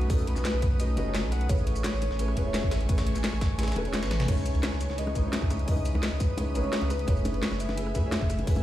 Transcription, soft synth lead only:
Already playing: F#4
0.10 A4
0.27 B4
0.80 D#5
1.32 F#5
1.50 C#5
3.77 A4
3.94 B4
4.29 C#5
4.64 C#5
4.99 D#5
5.25 C#5
5.51 C#5
5.68 D#5
6.21 B4
6.38 C#5
6.56 C#5
6.91 B4
7.08 C#5
7.61 E5

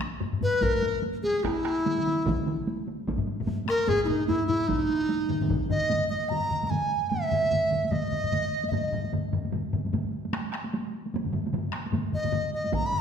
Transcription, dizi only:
0.43 B4
0.62 A#4
1.23 G#4
1.39 G#4
1.44 E4
3.69 A#4
3.88 G#4
4.05 D#4 E4
4.27 E4
4.47 E4
4.68 D#4
5.70 D#5
6.09 D#5
6.29 A#5
6.67 G#5 A#5
7.10 E5
7.88 D#5 E5
8.68 D#5 E5
12.14 D#5
12.54 D#5
12.74 A#5
12.86 B5

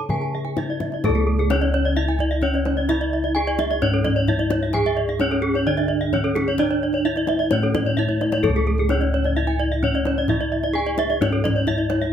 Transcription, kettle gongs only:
Already playing: C#5
0.10 C#3
0.57 D4
1.04 A4
1.09 C#2
1.51 D4
2.43 D4
2.89 E4
3.36 D4
3.82 G#2
4.28 D4
4.74 G#4
5.21 D4
5.67 D3
6.13 D4
6.59 D4
7.05 D4
7.52 A2
7.98 D4
8.44 A4
8.49 C#2
8.91 D4
9.84 D4
10.30 E4
10.75 D4
11.21 G#2
11.67 D4

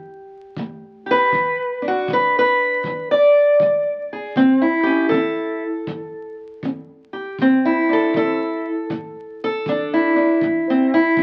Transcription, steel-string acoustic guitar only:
Already playing: E2 G4
0.59 A3
1.06 G4
1.11 B4
1.34 E2
1.82 D4
1.88 F#4
2.10 G#3 B4
2.39 B4
2.87 E2
3.11 D5
3.62 G#3
4.13 G#4
4.37 A2 C4
4.62 E4
4.83 C#4 G4
5.09 A4
5.14 C#4
5.89 E2
6.65 C#4
7.13 G4
7.42 C4
7.65 E4
7.89 D4 A4
8.16 D4 A4
8.90 A2
9.44 A4
9.69 D4
9.94 E4
10.16 D4
10.44 A2
10.70 C4
10.94 E4
11.18 C#4

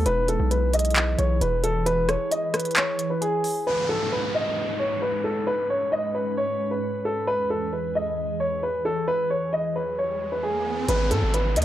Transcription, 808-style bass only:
0.06 E1
0.40 B1
1.18 B1
1.41 E1
10.88 G#1
11.11 G#2
11.22 G#1
11.56 D#2

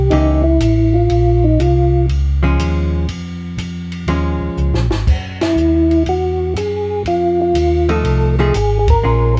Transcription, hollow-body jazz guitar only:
0.12 E3 A#3 C#4 G4
2.43 F3 G#3 C#4
4.08 F3 G#3 C#4
7.89 F3 A3 D#4
8.39 F3 A3 D#4 G#4
9.03 G#3 C#4 F4

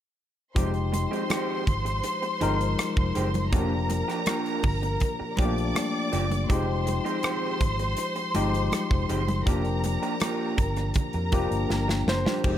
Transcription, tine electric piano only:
0.55 F3 G#3 D#4 G4
2.41 F3 G#3 D#4 A#4
3.52 F3 A#3 D4 G4
5.38 F3 A3 D4 G4
5.45 A#3
6.50 F3 G#3 D#4 G4
8.35 F3 G#3 D#4 G4
9.46 F3 A#3 D4 G4
11.33 F3 A#3 D4 G4
12.43 F3 G#3 D#4 G4

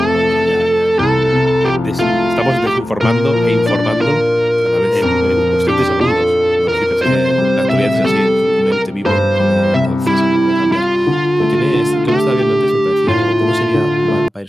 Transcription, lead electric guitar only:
0.00 A4
0.99 A4
1.65 G4
1.99 F4
2.67 G4
3.01 A#4
3.67 D5
4.01 A#4
5.02 A#4
5.68 G4
6.01 A4
6.68 A#4
7.01 C5
7.70 E5
8.05 A4
8.72 A#4
9.06 C5
9.74 E5
10.07 E4
10.72 F4
12.08 G4
13.08 F4

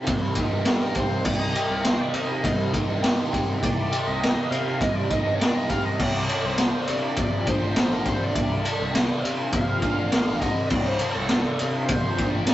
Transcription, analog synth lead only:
0.67 A4
0.81 A#4
0.96 C5
1.24 D5
1.39 D#5
1.66 A4
1.70 A#4
1.84 C5
2.01 D5
2.15 D#5
3.63 D5
4.07 D#5
4.50 F5
4.82 D#5
4.96 D5
5.11 D#5
5.35 C#5
5.39 D5
5.55 D#5
5.70 F5
5.85 D#5
6.00 D5
6.45 C5
6.90 D5
7.49 C5
7.93 A#4
8.08 C5
8.24 D5
9.53 F5
10.40 D#5
10.66 D5 D#5
10.87 C5
11.07 A4
11.86 C5
12.30 D5

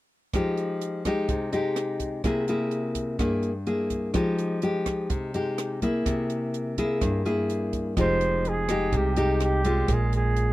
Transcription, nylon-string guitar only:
0.34 F3 G#3 D#4 G4
1.06 G#3 D#4 G4
1.29 C3
1.52 G#3 D#4 G4
2.25 C3 A#3 E4 G#4
2.49 A#3 E4 G#4
3.19 G2 A#3 E4 G#4
3.67 A#3 E4 G#4
4.14 F3 G#3 D#4 G4
4.63 G#3 D#4 G4
5.10 C3
5.34 G#3 D#4 G4
5.82 A#3 E4 G#4
6.06 C3
6.78 A#3 E4 G#4
7.02 G2
7.25 A#3 E4 G#4
7.97 F3 G#3 D#4 G4
8.70 G#3 D#4 G4
8.93 C3
9.16 G#3 D#4 G4
9.64 G#3 C#4 F4
9.89 A#2

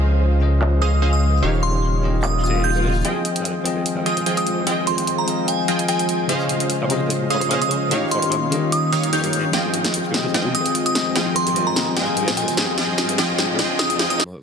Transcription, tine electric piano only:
Already playing: C#3 C#4 F4 C5 D#5
0.39 C#3 C#4 F4 C5 D#5
1.41 D#3 C#4 F4 G4 D#5
2.01 D#3 C#4 F4 G4 D#5
3.03 F3 C4 G#4 D#5 G5
3.64 F3 C4 G#4 D#5 G5
4.65 F3 C4 G#4 G5
4.69 D#5
5.26 F3 C4 G#4 D#5 F5
6.27 C#3 C#4 F4 C5 D#5
6.88 C#3 C#4 F4 C5
6.92 D#5
7.89 D#3 C#4 F4 G4
7.93 D#5
8.50 D#3 C#4 F4 G4
8.54 D#5
9.51 F3 C4 G#4 G5
9.55 D#5
10.12 F3 C4 G4 G#4
10.16 D#5
10.32 F3 C4 G#4 D#5 G5
10.93 F3 C4 G4 G#4
10.97 D#5
11.14 F3 C4 G#4 D#5 G5
11.74 F3 C4 G4 G#4
11.78 D#5
11.95 F3 C4 G#4 D#5 F5
12.55 F3 C4 G4 G#4 D#5
12.76 F3 C4 G#4 D#5 G5
13.16 F3 C4 G#4 G5
13.20 D#5
13.57 F3 C4 G#4 G5
13.61 D#5
13.97 F3 C4 G#4 D#5 G5

